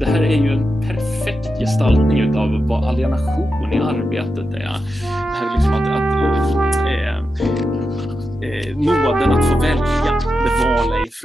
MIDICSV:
0, 0, Header, 1, 5, 480
1, 0, Start_track
1, 0, Key_signature, -2, "minor"
1, 0, Tempo, 921659
1, 29, Time_signature, 4, 2, 24, 8
1, 5750, End_track
2, 0, Start_track
2, 0, Title_t, "Muted trumpet"
2, 0, Program_c, 0, 59
2, 2615, Note_on_c, 0, 65, 70
2, 2931, Note_on_c, 0, 67, 78
2, 2939, Note_off_c, 0, 65, 0
2, 3394, Note_off_c, 0, 67, 0
2, 3408, Note_on_c, 0, 67, 78
2, 3597, Note_off_c, 0, 67, 0
2, 4616, Note_on_c, 0, 69, 94
2, 4747, Note_on_c, 0, 67, 86
2, 4754, Note_off_c, 0, 69, 0
2, 4858, Note_on_c, 0, 68, 88
2, 4866, Note_off_c, 0, 67, 0
2, 4992, Note_on_c, 0, 59, 68
2, 5000, Note_off_c, 0, 68, 0
2, 5088, Note_on_c, 0, 62, 91
2, 5095, Note_off_c, 0, 59, 0
2, 5222, Note_on_c, 0, 68, 90
2, 5230, Note_off_c, 0, 62, 0
2, 5300, Note_off_c, 0, 68, 0
2, 5339, Note_on_c, 0, 70, 86
2, 5677, Note_on_c, 0, 71, 85
2, 5685, Note_off_c, 0, 70, 0
2, 5750, Note_off_c, 0, 71, 0
2, 5750, End_track
3, 0, Start_track
3, 0, Title_t, "Grand piano"
3, 0, Program_c, 1, 0
3, 0, Control_c, 1, 64, 127
3, 32, Note_on_c, 1, 60, 53
3, 34, Note_on_c, 1, 57, 55
3, 35, Note_on_c, 1, 67, 48
3, 36, Control_c, 1, 64, 0
3, 37, Note_on_c, 1, 63, 54
3, 42, Note_on_c, 1, 69, 57
3, 124, Control_c, 1, 64, 127
3, 505, Note_on_c, 1, 72, 51
3, 630, Note_on_c, 1, 74, 53
3, 735, Note_off_c, 1, 72, 0
3, 756, Note_on_c, 1, 75, 51
3, 837, Note_off_c, 1, 74, 0
3, 868, Note_on_c, 1, 79, 52
3, 897, Note_off_c, 1, 75, 0
3, 956, Note_off_c, 1, 57, 0
3, 963, Note_on_c, 1, 57, 60
3, 966, Note_off_c, 1, 60, 0
3, 973, Note_on_c, 1, 60, 54
3, 988, Note_off_c, 1, 67, 0
3, 989, Note_off_c, 1, 63, 0
3, 990, Note_on_c, 1, 62, 51
3, 991, Control_c, 1, 64, 0
3, 992, Note_off_c, 1, 69, 0
3, 1006, Note_on_c, 1, 66, 47
3, 1021, Note_on_c, 1, 69, 63
3, 1034, Note_off_c, 1, 79, 0
3, 1079, Control_c, 1, 64, 127
3, 1469, Note_on_c, 1, 72, 41
3, 1584, Note_on_c, 1, 74, 53
3, 1696, Note_off_c, 1, 72, 0
3, 1705, Note_on_c, 1, 78, 56
3, 1792, Note_off_c, 1, 74, 0
3, 1834, Note_on_c, 1, 81, 54
3, 1850, Note_off_c, 1, 78, 0
3, 1931, Note_off_c, 1, 57, 0
3, 1932, Note_off_c, 1, 60, 0
3, 1934, Note_on_c, 1, 58, 48
3, 1937, Note_off_c, 1, 62, 0
3, 1939, Note_on_c, 1, 60, 42
3, 1945, Note_on_c, 1, 62, 46
3, 1949, Control_c, 1, 64, 0
3, 1950, Note_on_c, 1, 65, 46
3, 1953, Note_off_c, 1, 66, 0
3, 1955, Note_off_c, 1, 69, 0
3, 1963, Note_on_c, 1, 69, 48
3, 1995, Note_off_c, 1, 81, 0
3, 2024, Control_c, 1, 64, 127
3, 3226, Note_off_c, 1, 62, 0
3, 3229, Note_off_c, 1, 65, 0
3, 3234, Note_on_c, 1, 62, 49
3, 3237, Note_on_c, 1, 65, 44
3, 3242, Note_on_c, 1, 67, 45
3, 3245, Note_on_c, 1, 70, 52
3, 3845, Note_off_c, 1, 58, 0
3, 3853, Note_off_c, 1, 60, 0
3, 3853, Note_on_c, 1, 58, 56
3, 3858, Note_off_c, 1, 62, 0
3, 3861, Note_on_c, 1, 60, 49
3, 3862, Note_off_c, 1, 65, 0
3, 3865, Note_off_c, 1, 67, 0
3, 3866, Note_off_c, 1, 70, 0
3, 3866, Note_on_c, 1, 62, 42
3, 3867, Note_off_c, 1, 69, 0
3, 3875, Note_on_c, 1, 65, 48
3, 3880, Note_on_c, 1, 69, 54
3, 4815, Note_off_c, 1, 58, 0
3, 4819, Note_off_c, 1, 60, 0
3, 4819, Note_on_c, 1, 56, 54
3, 4822, Note_off_c, 1, 62, 0
3, 4825, Control_c, 1, 64, 0
3, 4826, Note_off_c, 1, 65, 0
3, 4829, Note_off_c, 1, 69, 0
3, 4829, Note_on_c, 1, 59, 54
3, 4835, Note_on_c, 1, 62, 52
3, 4844, Note_on_c, 1, 64, 54
3, 4848, Note_on_c, 1, 66, 64
3, 4903, Control_c, 1, 64, 127
3, 5750, Note_off_c, 1, 56, 0
3, 5750, Note_off_c, 1, 59, 0
3, 5750, Note_off_c, 1, 62, 0
3, 5750, Note_off_c, 1, 64, 0
3, 5750, Note_off_c, 1, 66, 0
3, 5750, End_track
4, 0, Start_track
4, 0, Title_t, "Upright bass"
4, 0, Program_c, 2, 32
4, 27, Note_on_c, 2, 33, 84
4, 814, Note_off_c, 2, 33, 0
4, 827, Note_on_c, 2, 45, 68
4, 970, Note_off_c, 2, 45, 0
4, 980, Note_on_c, 2, 38, 99
4, 1919, Note_off_c, 2, 38, 0
4, 1940, Note_on_c, 2, 31, 79
4, 2727, Note_off_c, 2, 31, 0
4, 2898, Note_on_c, 2, 38, 94
4, 3836, Note_off_c, 2, 38, 0
4, 3864, Note_on_c, 2, 31, 86
4, 4800, Note_off_c, 2, 31, 0
4, 4817, Note_on_c, 2, 28, 92
4, 5750, Note_off_c, 2, 28, 0
4, 5750, End_track
5, 0, Start_track
5, 0, Title_t, "Muted upright bass strokes"
5, 2746, Note_on_c, 9, 29, 36
5, 2798, Note_off_c, 9, 29, 0
5, 5750, End_track
0, 0, End_of_file